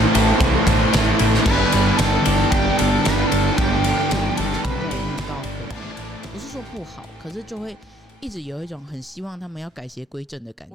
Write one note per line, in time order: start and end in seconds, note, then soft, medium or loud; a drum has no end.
0.00 0.13 A2 loud
0.00 0.39 A2 medium
0.00 0.13 E3 loud
0.00 0.40 E3 medium
0.00 0.66 E3 medium
0.00 0.12 A3 loud
0.00 0.14 A3 medium
0.00 0.41 A3 medium
0.00 0.15 C4 medium
0.00 0.39 C4 medium
0.00 0.14 E4 medium
0.00 0.13 G4 medium
0.00 0.12 A4 medium
0.13 0.31 A1 loud
0.13 0.92 A2 medium
0.13 0.93 E3 medium
0.13 0.92 A3 medium
0.13 0.68 C4 medium
0.13 0.67 E4 medium
0.13 2.25 G4 medium
0.13 0.64 A4 medium
0.13 ride medium
0.40 0.57 C2 medium
0.40 0.93 A2 medium
0.40 0.69 E3 loud
0.40 0.67 A3 loud
0.40 1.18 C4 medium
0.40 kick loud
0.40 ride medium
0.66 0.84 A1 medium
0.66 1.47 E3 medium
0.66 0.95 A3 medium
0.66 0.93 C4 medium
0.66 0.93 E4 medium
0.66 0.94 A4 medium
0.66 kick medium
0.66 ride medium
0.70 0.94 E3 medium
0.92 1.11 A1 loud
0.92 1.45 A2 medium
0.92 1.44 E3 medium
0.92 1.46 E3 medium
0.92 1.46 A3 medium
0.92 1.45 C4 medium
0.92 1.46 E4 medium
0.92 1.46 A4 medium
0.92 snare loud
0.92 ride medium
1.19 1.37 A1 medium
1.19 1.46 C4 medium
1.19 ride medium
1.34 snare soft
1.45 1.63 G1 loud
1.45 1.99 G2 loud
1.45 3.58 G2 medium
1.45 2.00 D3 medium
1.45 1.99 D3 medium
1.45 1.75 G3 medium
1.45 2.00 G3 loud
1.45 1.71 B3 medium
1.45 1.75 B3 medium
1.45 1.74 D4 loud
1.45 1.73 G4 loud
1.45 1.97 B4 loud
1.45 kick loud
1.45 crash loud
1.72 1.90 G1 medium
1.72 1.99 G3 medium
1.72 2.77 B3 medium
1.72 2.00 B3 medium
1.72 2.01 D4 medium
1.72 2.02 G4 medium
1.72 ride medium
1.97 2.16 G1 loud
1.97 2.50 G2 medium
1.97 2.51 D3 medium
1.97 2.29 G3 medium
1.97 2.53 G3 medium
1.97 2.28 B3 medium
1.97 2.50 D4 medium
1.97 2.53 A4 medium
1.97 snare loud
1.97 ride loud
2.01 2.27 D4 medium
2.01 2.25 G4 medium
2.25 2.43 G1 loud
2.25 3.05 D3 medium
2.25 3.09 G3 medium
2.25 2.80 B3 medium
2.25 2.78 D4 medium
2.25 4.38 G4 medium
2.25 2.78 G4 medium
2.25 ride medium
2.29 3.04 G2 medium
2.29 2.81 G3 medium
2.50 2.69 G1 loud
2.50 3.04 G2 loud
2.50 2.79 D3 loud
2.50 2.78 G3 medium
2.50 3.32 D4 medium
2.50 2.79 G4 medium
2.50 kick loud
2.50 ride loud
2.77 2.96 G1 medium
2.77 3.05 D3 medium
2.77 3.07 G3 medium
2.77 3.04 B3 medium
2.77 3.05 D4 medium
2.77 3.07 G4 medium
2.77 3.02 A4 loud
2.77 ride medium
2.81 3.04 G3 medium
3.03 3.23 G1 loud
3.03 3.57 G2 medium
3.03 3.58 D3 medium
3.03 3.59 G3 medium
3.03 3.57 B3 medium
3.03 3.59 B3 medium
3.03 3.60 D4 medium
3.03 3.27 B4 loud
3.03 snare loud
3.03 ride loud
3.07 3.59 G3 medium
3.07 3.61 G4 medium
3.28 3.57 A4 medium
3.32 3.49 G1 medium
3.32 4.10 D4 medium
3.32 ride medium
3.54 4.38 G4 medium
3.58 3.92 G1 loud
3.58 4.10 G2 loud
3.58 4.12 G2 medium
3.58 4.10 D3 medium
3.58 4.12 D3 medium
3.58 4.12 G3 loud
3.58 3.87 G3 loud
3.58 3.83 B3 medium
3.58 3.85 B3 medium
3.58 3.84 D4 medium
3.58 3.84 G4 medium
3.58 kick loud
3.58 ride loud
3.84 4.10 G3 medium
3.84 4.90 B3 medium
3.84 4.11 B3 medium
3.84 4.12 D4 medium
3.84 4.14 G4 medium
3.84 ride medium
4.10 4.28 G1 loud
4.10 4.63 G2 medium
4.10 4.65 D3 medium
4.10 4.41 G3 medium
4.10 4.66 G3 medium
4.10 4.39 B3 medium
4.10 4.63 D4 medium
4.10 4.38 D4 medium
4.10 4.38 G4 medium
4.10 snare loud
4.10 ride loud
4.37 4.55 G1 medium
4.37 5.21 G3 medium
4.37 4.92 B3 medium
4.37 4.91 D4 medium
4.37 6.49 G4 medium
4.37 4.90 G4 medium
4.37 4.63 A4 medium
4.37 ride medium
4.41 5.17 G2 medium
4.41 5.18 D3 medium
4.41 4.93 G3 medium
4.53 snare soft
4.64 4.81 B1 loud
4.64 5.16 G2 medium
4.64 4.92 D3 medium
4.64 4.91 G3 loud
4.64 5.42 D4 medium
4.64 5.40 B4 medium
4.64 kick loud
4.64 ride medium
4.91 5.08 G1 medium
4.91 5.17 D3 medium
4.91 5.19 G3 medium
4.91 5.17 G3 medium
4.91 5.16 B3 medium
4.91 5.17 B3 medium
4.91 5.18 D4 medium
4.91 5.20 G4 medium
4.91 ride medium
5.17 5.34 G1 medium
5.17 5.69 G2 medium
5.17 5.69 D3 medium
5.17 5.70 G3 medium
5.17 5.71 G3 medium
5.17 5.70 B3 medium
5.17 5.69 B3 medium
5.17 5.70 D4 medium
5.17 5.72 G4 medium
5.17 snare loud
5.17 ride loud
5.44 5.60 G1 medium
5.44 5.70 D4 medium
5.44 ride medium
5.70 5.87 A1 loud
5.70 7.81 A2 medium
5.70 6.23 A2 medium
5.70 5.95 E3 medium
5.70 6.23 E3 loud
5.70 6.24 E3 loud
5.70 6.25 A3 loud
5.70 5.99 C4 loud
5.70 6.26 D4 loud
5.70 5.98 E4 loud
5.70 5.97 A4 loud
5.70 kick loud
5.70 crash loud
5.95 6.14 A1 medium
5.95 7.02 E3 medium
5.95 6.25 E4 medium
5.95 6.26 A4 medium
5.95 ride medium
6.00 6.24 C4 medium
6.23 6.41 A1 medium
6.23 6.77 A2 medium
6.23 7.29 E3 medium
6.23 6.78 E3 medium
6.23 6.79 A3 medium
6.23 6.76 C4 medium
6.23 6.53 C4 medium
6.23 6.49 E4 loud
6.23 6.51 E4 medium
6.23 6.49 A4 medium
6.23 snare loud
6.23 ride loud
6.49 6.67 A1 medium
6.49 7.31 E3 medium
6.49 7.33 A3 medium
6.49 7.04 C4 medium
6.49 7.03 E4 medium
6.49 9.37 G4 medium
6.49 8.61 G4 medium
6.49 7.02 A4 medium
6.49 ride medium
6.54 7.29 A2 medium
6.64 snare soft
6.76 6.93 A1 loud
6.76 7.29 A2 loud
6.76 7.06 E3 loud
6.76 7.03 A3 loud
6.76 7.52 C4 medium
6.76 kick loud
6.76 ride loud
7.02 7.20 A1 medium
7.02 7.81 E3 medium
7.02 7.31 E3 medium
7.02 7.31 A3 medium
7.02 7.30 C4 medium
7.02 7.31 E4 medium
7.02 7.32 A4 medium
7.02 ride medium
7.28 7.47 A1 medium
7.28 7.81 A2 medium
7.28 7.82 E3 medium
7.28 8.61 A3 medium
7.28 7.83 A3 medium
7.28 7.82 C4 medium
7.28 7.83 E4 medium
7.28 snare loud
7.28 ride loud
7.32 7.84 A4 medium
7.54 7.73 A1 medium
7.54 8.35 C4 medium
7.54 ride medium
7.82 8.16 A1 loud
7.82 8.35 A2 medium
7.82 8.33 A2 medium
7.82 8.07 E3 medium
7.82 8.34 E3 loud
7.82 8.35 E3 loud
7.82 8.35 A3 loud
7.82 8.11 C4 loud
7.82 8.09 E4 loud
7.82 8.08 A4 loud
7.82 kick loud
7.82 ride loud
8.08 9.13 E3 medium
8.08 8.35 C4 medium
8.08 8.36 E4 medium
8.08 8.37 A4 medium
8.08 ride medium
8.34 8.52 A1 loud
8.34 8.87 A2 medium
8.34 8.88 E3 medium
8.34 8.87 E3 medium
8.34 8.88 A3 medium
8.34 8.63 C4 medium
8.34 8.87 C4 medium
8.34 8.61 E4 medium
8.34 8.59 A4 medium
8.34 snare loud
8.34 ride loud
8.60 8.79 A1 medium
8.60 9.40 E3 medium
8.60 9.40 A3 medium
8.60 9.14 C4 medium
8.60 9.13 E4 medium
8.60 9.94 G4 medium
8.60 9.12 A4 medium
8.60 ride medium
8.65 9.38 A2 medium
8.76 snare soft
8.88 9.05 C2 loud
8.88 9.39 A2 loud
8.88 9.15 E3 loud
8.88 9.13 A3 loud
8.88 9.65 C4 medium
8.88 kick loud
8.88 snare medium
9.13 9.31 A1 medium
9.13 9.94 E3 medium
9.13 9.40 E3 medium
9.13 9.41 A3 medium
9.13 9.40 C4 medium
9.13 9.41 E4 medium
9.13 9.42 A4 medium
9.13 snare medium
9.40 9.57 A1 medium
9.40 9.92 A2 medium
9.40 9.92 E3 medium
9.40 9.93 E3 medium
9.40 9.94 A3 medium
9.40 9.93 A3 medium
9.40 9.92 C4 medium
9.40 9.93 E4 medium
9.40 9.93 A4 medium
9.40 snare medium
9.54 snare medium
9.66 9.84 A1 medium
9.66 9.94 C4 medium
9.66 snare loud
9.81 snare loud